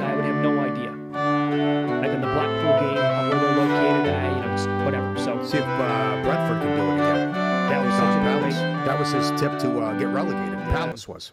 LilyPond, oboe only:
\new Staff \with { instrumentName = "Oboe" } { \time 3/4 \key d \mixolydian \tempo 4 = 165 d''2~ d''8 r8 | fis''4 fis''4 fis''4 | e''2 e''4 | fis''2 fis''4 |
g''2~ g''8 r8 | g''2 g''4 | fis''2 fis''4 | g''2 g''4 |
fis''2~ fis''8 r8 | g''4 g''4 g''4 | }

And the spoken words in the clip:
I would have no idea. Like on the Blackpool game, how, where they're located, I you know just whatever. So See if uh, Brentford can do it again. That was such a Palace. great- That was his tip to uh, get relegated. Yeah. Palace was.